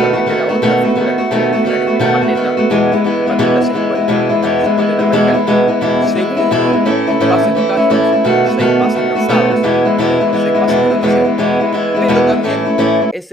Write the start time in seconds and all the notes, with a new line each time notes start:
Already playing: B2 D#3 A3 B3 F#4
0.13 A3 B3 F#4
0.26 D#3 A3 B3 F#4
0.49 A3 B3 F#4
0.62 B2 D#3 A3 B3 F#4
0.83 A3 B3 F#4
0.96 D#3 A3 B3 F#4
1.18 A3 B3 F#4
1.31 B2 D#3 A3 B3 F#4
1.53 A3 B3 F#4
1.65 D#3 A3 B3 F#4
1.87 A3 B3 F#4
1.99 B2 D#3 A3 B3 F#4
2.21 A3 B3 F#4
2.35 D#3 A3 B3 F#4
2.57 A3 B3 F#4
2.70 E2 B2 E3 G#3 B3 E4
2.92 E3 G#3 B3 E4
3.04 E3 G#3 B3 E4
3.26 E3 G#3 B3 E4
3.39 E2 B2 E3 G#3 B3 E4
3.60 E3 G#3 B3 E4
3.73 E3 G#3 B3 E4
3.95 E3 G#3 B3 E4
4.08 E2 B2 E3 G#3 B3 E4
4.29 E3 G#3 B3 E4
4.42 E2 B2 E3 G#3 B3 E4
4.63 E3 G#3 B3 E4
4.77 E3 G#3 B3 E4
4.99 E3 G#3 B3 E4
5.12 E2 B2 E3 G#3 B3 E4
5.33 E3 G#3 B3 E4
5.47 E2 B2 E3 G#3 B3 E4
5.67 E3 G#3 B3 E4
5.81 E2 B2 E3 G#3 B3 E4
6.02 E3 G#3 B3 E4
6.15 E3 G#3 B3 E4
6.37 E3 G#3 B3 E4
6.51 E2 B2 E3 G#3 B3 E4
6.72 E3 G#3 B3 E4
6.85 A2 E3 A3 C#4 E4
7.07 A3 C#4 E4
7.20 A2 E3 A3 C#4 E4
7.42 A3 C#4 E4
7.55 E3 A3 C#4 E4
7.77 A3 C#4 E4
7.90 A2 E3 A3 C#4 E4
8.12 A3 C#4 E4
8.24 B2 D#3 A3 B3 F#4
8.46 A3 B3 F#4
8.59 B2 D#3 A3 B3 F#4
8.81 A3 B3 F#4
8.95 D#3 A3 B3 F#4
9.15 A3 B3 F#4
9.29 B2 D#3 A3 B3 F#4
9.50 A3 B3 F#4
9.63 E2 B2 E3 G#3 B3 E4
9.85 E3 G#3 B3 E4
9.98 E2 B2 E3 G#3 B3 E4
10.20 E3 G#3 B3 E4
10.33 E3 G#3 B3 E4
10.54 E3 G#3 B3 E4
10.68 E2 B2 E3 G#3 B3 E4
10.90 E3 G#3 B3 E4
11.03 E2 B2 E3 G#3 B3 E4
11.24 E3 G#3 B3 E4
11.38 E2 B2 E3 G#3 B3 E4
11.59 E3 G#3 B3 E4
11.73 E3 G#3 B3 E4
11.94 E3 G#3 B3 E4
12.08 E2 B2 E3 G#3 B3 E4
12.29 E3 G#3 B3 E4
12.43 A2 E3 A3 C#4 E4
12.65 A3 C#4 E4
12.78 A2 E3 A3 C#4 E4
12.99 A3 C#4 E4